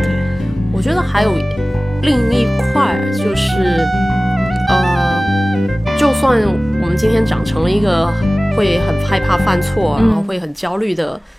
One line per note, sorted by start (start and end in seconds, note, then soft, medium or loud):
0.00 0.35 F#1 loud
0.00 0.53 F#3 medium
0.00 0.37 C4 soft
0.00 0.37 D4 soft
0.00 0.37 A4 medium
0.00 0.52 C5 medium
0.39 0.53 A1 medium
0.39 0.80 C4 medium
0.39 0.80 D4 medium
0.39 0.80 A4 medium
0.56 0.94 A1 medium
0.56 1.12 F#3 medium
0.84 1.10 C4 medium
0.84 1.10 D4 medium
0.84 1.10 A4 medium
0.84 0.99 B4 medium
0.98 1.15 F#1 medium
0.98 1.06 C5 medium
1.15 1.52 G1 loud
1.15 1.71 G3 medium
1.15 1.42 B3 soft
1.15 1.42 D4 medium
1.15 1.43 F#4 medium
1.15 1.56 D5 medium
1.56 1.70 G1 medium
1.56 1.97 B3 medium
1.56 1.97 D4 soft
1.56 1.98 F#4 medium
1.56 1.99 B4 medium
1.74 2.11 G1 medium
1.74 2.30 D3 medium
2.02 2.27 B3 soft
2.02 2.27 D4 soft
2.02 2.28 F#4 soft
2.02 2.34 C5 medium
2.16 2.29 B1 medium
2.32 2.70 C2 medium
2.32 2.88 C3 medium
2.32 2.60 C4 soft
2.32 2.60 D4 medium
2.32 2.61 G4 medium
2.32 2.62 D5 medium
2.60 3.18 C5 medium
2.74 2.88 G2 medium
2.74 3.15 C4 medium
2.74 3.15 D4 medium
2.74 3.15 G4 medium
2.91 3.47 G2 medium
2.91 3.29 G2 medium
3.19 3.45 C4 medium
3.19 3.45 D4 medium
3.19 3.46 G4 medium
3.19 3.35 D5 medium
3.33 3.51 C2 medium
3.33 3.48 E5 medium
3.49 3.88 B1 medium
3.49 4.06 B2 medium
3.49 3.78 G3 medium
3.49 3.78 D4 medium
3.49 3.79 F#4 medium
3.49 3.63 F#5 medium
3.65 3.78 G5 loud
3.78 4.39 F#5 loud
3.92 4.06 B1 medium
3.92 4.33 G3 medium
3.92 4.33 D4 medium
3.92 4.33 F#4 medium
4.09 4.47 B1 loud
4.09 4.65 B2 medium
4.37 4.56 G3 soft
4.37 4.56 D4 soft
4.37 4.56 F#4 soft
4.37 4.52 E5 loud
4.51 4.64 B1 medium
4.51 4.67 F#5 medium
4.67 5.06 C2 loud
4.67 5.24 C3 medium
4.67 5.07 G3 medium
4.67 5.08 B3 soft
4.67 5.08 E4 medium
4.67 4.85 G5 loud
4.84 4.97 A5 loud
4.96 5.56 G5 loud
5.10 5.23 G2 medium
5.10 5.50 G3 medium
5.10 5.50 B3 medium
5.10 5.51 E4 medium
5.26 5.82 G2 medium
5.26 5.65 G2 medium
5.55 5.73 G3 medium
5.55 5.73 B3 medium
5.55 5.73 E4 medium
5.55 5.68 B4 medium
5.68 5.87 A1 medium
5.68 5.76 C5 medium
5.86 6.24 D2 loud
5.86 6.41 D3 soft
5.86 6.25 A3 medium
5.86 6.25 C4 medium
5.86 6.25 F#4 medium
5.86 6.27 D5 loud
6.28 6.41 D2 medium
6.28 6.68 A3 medium
6.28 6.68 C4 medium
6.28 6.68 F#4 medium
6.28 6.75 B4 medium
6.44 6.82 D2 medium
6.44 7.00 A2 medium
6.72 6.90 A3 soft
6.72 6.90 C4 soft
6.72 6.91 F#4 medium
6.72 7.62 C5 medium
6.87 7.00 D2 medium
7.03 7.41 A1 loud
7.03 7.59 D3 medium
7.03 7.42 A3 soft
7.03 7.42 C4 soft
7.03 7.43 F#4 medium
7.45 7.59 A1 medium
7.45 7.86 A3 medium
7.45 7.86 C4 medium
7.45 7.86 F#4 medium
7.62 8.00 A1 medium
7.62 8.18 A2 medium
7.90 8.08 A3 medium
7.90 8.08 C4 medium
7.90 8.08 F#4 medium
7.90 7.98 B4 medium
8.05 8.23 A1 medium
8.05 8.20 C5 medium
8.20 8.59 G1 medium
8.20 8.76 G3 medium
8.20 8.48 B3 medium
8.20 8.48 D4 soft
8.20 8.49 G4 medium
8.20 8.39 D5 medium
8.38 8.53 E5 medium
8.51 9.08 D5 loud
8.62 8.77 G1 medium
8.62 9.03 B3 medium
8.62 9.03 D4 soft
8.62 9.03 G4 medium
8.79 9.17 G1 medium
8.79 9.35 D3 medium
9.08 9.33 B3 soft
9.08 9.34 D4 soft
9.08 9.34 G4 soft
9.08 9.93 C5 medium
9.22 9.35 G1 medium
9.38 9.76 F#1 medium
9.38 9.94 F#3 medium
9.38 9.78 A3 soft
9.38 9.78 D4 medium
9.38 9.78 A4 medium
9.80 9.94 A1 medium
9.80 10.12 A3 medium
9.80 10.12 D4 medium
9.80 10.12 A4 medium
9.97 10.12 A1 medium
9.97 10.12 F#3 soft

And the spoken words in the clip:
对，我觉得还有另一块就是，呃，就算我们今天长成了一个会很害怕犯错，然后会很焦虑的